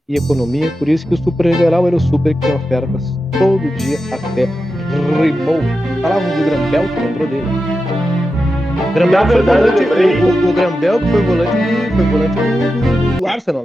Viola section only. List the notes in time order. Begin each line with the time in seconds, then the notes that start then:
0.62 C4
1.53 C4
2.42 C4
3.34 C4
4.71 F4
5.61 G4
6.52 F4
6.98 D4
7.43 E4
7.89 D4
8.34 C#4
8.79 E4
9.23 F4
9.68 G4
10.13 F4
10.58 D4
11.93 E4
12.38 G4
12.83 F4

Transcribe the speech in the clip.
e economia. Por isso que o Super General era o super que tem ofertas todo dia até rimou. Falávamos do Grambel, tu lembrou dele? Grambel verdade, volante, lembrei... o, o, o, Grambel que foi volante do foi volante do, do, do, do Arsenal,